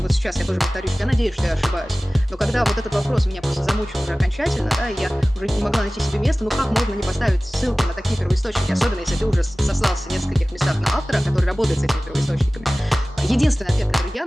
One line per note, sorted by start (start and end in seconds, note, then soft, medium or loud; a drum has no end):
0.10 kick loud
0.10 closed hi-hat medium
0.23 closed hi-hat soft
0.35 0.46 F#1 medium
0.35 open hi-hat loud
0.48 0.58 F#2 medium
0.48 closed hi-hat soft
0.61 kick loud
0.61 clap loud
0.61 closed hi-hat medium
0.74 closed hi-hat soft
0.87 0.97 F#1 medium
0.87 open hi-hat loud
0.99 1.10 F#1 medium
0.99 closed hi-hat soft
1.13 kick loud
1.13 closed hi-hat medium
1.25 closed hi-hat soft
1.38 1.48 C#2 loud
1.38 kick medium
1.38 open hi-hat loud
1.51 1.61 F#1 medium
1.51 closed hi-hat soft
1.64 kick loud
1.64 clap loud
1.64 closed hi-hat medium
1.77 closed hi-hat soft
1.90 2.00 F#1 medium
1.90 open hi-hat loud
2.02 2.12 F#1 medium
2.02 closed hi-hat soft
2.15 kick loud
2.15 closed hi-hat medium
2.28 closed hi-hat soft
2.41 2.51 C#2 medium
2.41 open hi-hat loud
2.53 2.64 G#1 medium
2.53 closed hi-hat soft
2.66 kick loud
2.66 clap loud
2.66 closed hi-hat medium
2.80 closed hi-hat soft
2.92 3.02 C#2 medium
2.92 open hi-hat loud
3.05 3.15 C#2 medium
3.05 closed hi-hat soft
3.18 kick loud
3.18 closed hi-hat medium
3.31 closed hi-hat soft
3.43 3.53 C#2 loud
3.43 open hi-hat loud
3.56 3.66 C#2 medium
3.56 closed hi-hat soft
3.69 kick loud
3.69 clap loud
3.69 closed hi-hat medium
3.82 closed hi-hat soft
3.95 4.05 C#2 medium
3.95 open hi-hat loud
4.07 4.17 C#2 medium
4.07 closed hi-hat soft
4.20 kick loud
4.20 closed hi-hat medium
4.33 closed hi-hat soft
4.46 4.56 C#2 loud
4.46 open hi-hat loud
4.59 4.69 G#1 medium
4.59 closed hi-hat soft
4.72 kick loud
4.72 clap loud
4.72 closed hi-hat medium
4.85 closed hi-hat soft
4.97 5.07 C#2 medium
4.97 open hi-hat loud
5.10 5.20 C#2 medium
5.10 closed hi-hat soft
5.23 kick loud
5.23 closed hi-hat medium
5.36 closed hi-hat soft
5.48 5.58 G#1 loud
5.48 kick medium
5.48 open hi-hat loud
5.61 5.71 C#2 medium
5.61 closed hi-hat soft
5.74 kick loud
5.74 clap loud
5.74 closed hi-hat medium
5.87 closed hi-hat soft
6.00 6.10 C#2 loud
6.00 open hi-hat loud
6.12 6.23 C#2 medium
6.12 closed hi-hat soft
6.25 kick loud
6.25 closed hi-hat medium
6.38 closed hi-hat soft
6.51 6.61 F#1 medium
6.51 clap medium
6.51 open hi-hat loud
6.64 6.74 C#2 medium
6.64 closed hi-hat soft
6.77 kick loud
6.77 clap loud
6.77 closed hi-hat medium
6.90 closed hi-hat soft
7.02 7.12 F#1 medium
7.02 open hi-hat loud
7.15 7.25 F#1 medium
7.15 closed hi-hat soft
7.28 kick loud
7.28 closed hi-hat medium
7.41 closed hi-hat soft
7.54 7.64 F#1 medium
7.54 open hi-hat loud
7.66 7.77 F#1 medium
7.66 closed hi-hat soft
7.79 kick loud
7.79 clap loud
7.79 closed hi-hat medium
7.92 closed hi-hat soft
8.05 8.15 F#1 medium
8.05 open hi-hat loud
8.18 8.28 F#1 medium
8.18 closed hi-hat soft
8.30 kick loud
8.30 closed hi-hat medium
8.43 closed hi-hat soft
8.56 8.66 F#1 medium
8.56 clap soft
8.56 open hi-hat loud
8.69 8.79 F#2 medium
8.69 closed hi-hat soft
8.82 kick loud
8.82 clap loud
8.82 closed hi-hat medium
8.95 closed hi-hat soft
9.07 9.17 F#1 medium
9.07 open hi-hat loud
9.20 9.30 F#1 medium
9.20 closed hi-hat soft
9.33 kick loud
9.33 closed hi-hat medium
9.46 closed hi-hat soft
9.59 9.69 C#2 medium
9.59 kick medium
9.59 open hi-hat loud
9.71 9.81 F#1 medium
9.71 closed hi-hat soft
9.84 kick loud
9.84 clap loud
9.84 closed hi-hat medium
9.97 closed hi-hat soft
10.10 10.20 F#1 loud
10.10 open hi-hat loud
10.23 10.33 F#1 medium
10.23 closed hi-hat soft
10.36 kick loud
10.36 closed hi-hat medium
10.49 closed hi-hat soft
10.61 10.71 C#2 loud
10.61 clap soft
10.61 open hi-hat loud
10.74 10.84 G#1 medium
10.74 closed hi-hat soft
10.87 kick loud
10.87 clap loud
10.87 closed hi-hat medium
11.00 closed hi-hat soft
11.12 11.23 C#2 medium
11.12 open hi-hat loud
11.25 11.35 C#2 medium
11.25 closed hi-hat soft
11.38 kick loud
11.38 closed hi-hat medium
11.51 closed hi-hat soft
11.64 11.74 C#2 loud
11.64 open hi-hat loud
11.76 11.87 C#2 medium
11.76 closed hi-hat soft
11.89 kick loud
11.89 clap loud
11.89 closed hi-hat medium
12.02 closed hi-hat soft
12.15 12.25 C#2 loud
12.15 open hi-hat loud
12.28 12.38 C#2 medium
12.28 closed hi-hat soft
12.41 kick loud
12.41 closed hi-hat medium
12.54 closed hi-hat soft
12.66 12.76 C#2 medium
12.66 clap medium
12.66 open hi-hat loud
12.79 12.89 G#1 medium
12.79 closed hi-hat soft
12.92 kick loud
12.92 clap loud
12.92 closed hi-hat medium
13.05 closed hi-hat soft
13.17 13.28 C#2 medium
13.17 open hi-hat loud
13.30 13.40 C#2 medium
13.30 closed hi-hat soft
13.43 kick loud
13.43 closed hi-hat medium
13.56 closed hi-hat soft
13.69 13.79 G#1 loud
13.69 kick medium
13.69 open hi-hat loud
13.82 13.92 G#1 medium
13.82 closed hi-hat soft
13.95 kick loud
13.95 clap loud
13.95 closed hi-hat medium
14.08 closed hi-hat soft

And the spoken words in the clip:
вот сейчас я тоже повторюсь, что я надеюсь, что я ошибаюсь. Но когда вот этот вопрос меня просто замучил уже окончательно, да, и я уже не могла найти себе места, ну как можно не поставить ссылки на такие первоисточники, особенно если ты уже сослался в нескольких местах на автора, который работает с этими первоисточниками. Единственный ответ, который я